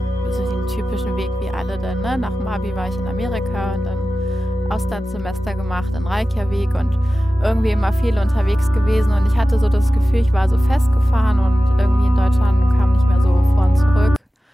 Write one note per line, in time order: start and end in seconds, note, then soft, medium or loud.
0.00 4.90 B1 medium
0.00 4.91 F#2 medium
0.00 4.92 F#3 medium
0.00 14.16 B3 medium
0.00 14.16 F#4 medium
0.00 4.94 B4 medium
0.00 14.16 C#5 medium
0.00 14.16 B5 medium
4.91 14.16 B1 medium
4.91 14.16 F#2 medium
6.02 7.15 B3 medium
7.13 8.25 E4 loud
8.24 9.38 D4 medium
9.36 10.20 C#4 medium
10.45 13.26 B3 medium
13.24 13.80 C#4 medium
13.79 14.16 D4 loud